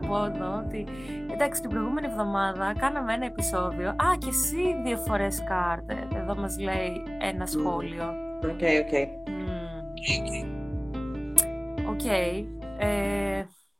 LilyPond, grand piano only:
\new Staff \with { instrumentName = "Grand piano" } { \clef bass \time 4/4 \key a \minor \tempo 4 = 143 <d g b e'>1~ | <d g b e'>1 | r1 | r1 |
r1 | r1 | <c g a e'>1~ | <c g a e'>1 | }